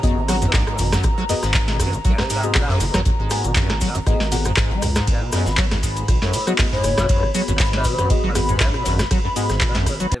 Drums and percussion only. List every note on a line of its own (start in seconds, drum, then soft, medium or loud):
0.03 kick loud
0.03 closed hi-hat medium
0.03 cabasa soft
0.28 cross-stick medium
0.28 closed hi-hat medium
0.28 open hi-hat loud
0.28 cabasa loud
0.42 closed hi-hat medium
0.42 mid tom medium
0.42 cabasa medium
0.53 kick loud
0.53 cross-stick medium
0.53 snare loud
0.53 clap loud
0.53 closed hi-hat medium
0.53 cabasa soft
0.67 cross-stick medium
0.67 closed hi-hat medium
0.78 closed hi-hat medium
0.78 mid tom loud
0.78 open hi-hat medium
0.78 cabasa medium
0.92 cross-stick medium
0.92 snare soft
0.92 snare medium
0.92 closed hi-hat medium
0.92 cabasa medium
1.03 kick loud
1.03 cross-stick medium
1.03 closed hi-hat medium
1.03 cabasa soft
1.29 closed hi-hat medium
1.29 open hi-hat loud
1.29 cabasa loud
1.43 cross-stick medium
1.43 snare soft
1.43 closed hi-hat medium
1.43 cabasa medium
1.54 kick loud
1.54 snare loud
1.54 clap loud
1.54 closed hi-hat medium
1.54 cabasa soft
1.68 snare soft
1.68 snare medium
1.68 closed hi-hat medium
1.80 kick medium
1.80 cross-stick medium
1.80 closed hi-hat medium
1.80 open hi-hat medium
1.80 cabasa loud
1.92 closed hi-hat soft
1.92 closed hi-hat medium
1.92 cabasa medium
2.04 kick loud
2.04 closed hi-hat medium
2.04 cabasa soft
2.18 cross-stick medium
2.18 snare medium
2.18 snare soft
2.30 closed hi-hat medium
2.30 open hi-hat loud
2.30 cabasa loud
2.43 closed hi-hat medium
2.43 cabasa medium
2.55 kick loud
2.55 cross-stick medium
2.55 snare loud
2.55 clap loud
2.55 closed hi-hat medium
2.55 open hi-hat medium
2.55 cabasa soft
2.69 snare soft
2.69 mid tom loud
2.80 closed hi-hat medium
2.80 open hi-hat loud
2.80 cabasa loud
2.94 cross-stick medium
2.94 snare medium
2.94 closed hi-hat medium
2.94 mid tom loud
2.94 cabasa medium
3.05 kick loud
3.05 closed hi-hat medium
3.05 cabasa soft
3.30 cross-stick medium
3.30 closed hi-hat medium
3.30 open hi-hat loud
3.30 cabasa medium
3.44 closed hi-hat medium
3.44 cabasa medium
3.55 kick loud
3.55 snare loud
3.55 clap loud
3.55 closed hi-hat loud
3.55 cabasa soft
3.70 cross-stick medium
3.70 snare medium
3.70 closed hi-hat medium
3.81 kick medium
3.81 closed hi-hat medium
3.81 open hi-hat medium
3.81 cabasa medium
3.95 closed hi-hat medium
3.95 closed hi-hat soft
3.95 cabasa medium
4.07 kick loud
4.07 cross-stick medium
4.07 closed hi-hat medium
4.07 cabasa soft
4.20 snare medium
4.32 closed hi-hat medium
4.32 open hi-hat loud
4.32 cabasa medium
4.45 cross-stick medium
4.45 closed hi-hat medium
4.45 mid tom medium
4.45 cabasa medium
4.57 kick loud
4.57 cross-stick medium
4.57 snare loud
4.57 clap loud
4.57 closed hi-hat medium
4.57 cabasa soft
4.71 closed hi-hat soft
4.82 cross-stick medium
4.82 closed hi-hat medium
4.82 mid tom medium
4.82 open hi-hat medium
4.82 cabasa medium
4.95 cross-stick medium
4.95 snare soft
4.95 snare medium
4.95 closed hi-hat medium
4.95 cabasa medium
5.07 kick loud
5.07 closed hi-hat medium
5.07 ride medium
5.07 cabasa soft
5.32 cross-stick medium
5.32 closed hi-hat medium
5.32 open hi-hat loud
5.32 cabasa medium
5.46 snare soft
5.46 closed hi-hat soft
5.46 cabasa medium
5.57 kick loud
5.57 snare loud
5.57 clap loud
5.57 closed hi-hat medium
5.57 ride medium
5.57 cabasa soft
5.71 cross-stick medium
5.71 snare medium
5.71 snare soft
5.71 closed hi-hat medium
5.83 kick medium
5.83 closed hi-hat medium
5.83 open hi-hat medium
5.83 cabasa medium
5.97 closed hi-hat medium
5.97 closed hi-hat soft
5.97 cabasa medium
6.08 kick loud
6.08 cross-stick medium
6.08 closed hi-hat loud
6.08 closed hi-hat medium
6.08 ride medium
6.08 cabasa soft
6.22 snare medium
6.22 snare soft
6.33 closed hi-hat medium
6.33 open hi-hat loud
6.33 cabasa medium
6.47 cross-stick medium
6.47 closed hi-hat medium
6.47 cabasa soft
6.58 kick loud
6.58 cross-stick medium
6.58 snare loud
6.58 clap loud
6.58 closed hi-hat medium
6.58 open hi-hat medium
6.58 ride medium
6.58 cabasa soft
6.72 snare soft
6.72 mid tom medium
6.83 cross-stick medium
6.83 closed hi-hat medium
6.83 open hi-hat medium
6.83 cabasa loud
6.98 cross-stick medium
6.98 snare medium
6.98 closed hi-hat medium
6.98 mid tom medium
6.98 cabasa medium
7.09 kick loud
7.09 closed hi-hat medium
7.09 ride medium
7.09 cabasa soft
7.23 cross-stick medium
7.34 closed hi-hat medium
7.34 open hi-hat loud
7.34 cabasa medium
7.48 closed hi-hat medium
7.48 cabasa medium
7.59 kick loud
7.59 cross-stick medium
7.59 snare loud
7.59 clap loud
7.59 closed hi-hat medium
7.59 ride medium
7.59 cabasa soft
7.73 snare medium
7.73 closed hi-hat medium
7.84 kick medium
7.84 closed hi-hat medium
7.84 open hi-hat medium
7.84 cabasa medium
7.98 cross-stick medium
7.98 closed hi-hat soft
7.98 closed hi-hat medium
7.98 cabasa medium
8.10 kick loud
8.10 closed hi-hat medium
8.10 ride medium
8.10 cabasa soft
8.35 cross-stick medium
8.35 closed hi-hat medium
8.35 open hi-hat loud
8.35 cabasa medium
8.49 closed hi-hat medium
8.49 mid tom medium
8.49 cabasa medium
8.60 kick loud
8.60 cross-stick medium
8.60 snare loud
8.60 clap loud
8.60 closed hi-hat medium
8.60 closed hi-hat loud
8.60 ride medium
8.60 cabasa soft
8.74 cross-stick medium
8.74 closed hi-hat soft
8.85 closed hi-hat medium
8.85 mid tom medium
8.85 open hi-hat medium
8.85 cabasa medium
8.99 cross-stick medium
8.99 snare medium
8.99 snare soft
8.99 closed hi-hat medium
8.99 cabasa medium
9.11 kick loud
9.11 cross-stick medium
9.11 closed hi-hat medium
9.11 ride medium
9.11 cabasa soft
9.36 closed hi-hat medium
9.36 open hi-hat loud
9.36 cabasa medium
9.49 cross-stick medium
9.49 snare soft
9.49 closed hi-hat medium
9.49 cabasa soft
9.61 kick loud
9.61 snare loud
9.61 clap loud
9.61 closed hi-hat medium
9.61 ride medium
9.61 cabasa soft
9.75 snare soft
9.75 snare medium
9.75 closed hi-hat medium
9.86 kick medium
9.86 cross-stick medium
9.86 closed hi-hat medium
9.86 open hi-hat medium
9.86 cabasa medium
10.00 closed hi-hat medium
10.00 closed hi-hat soft
10.00 cabasa medium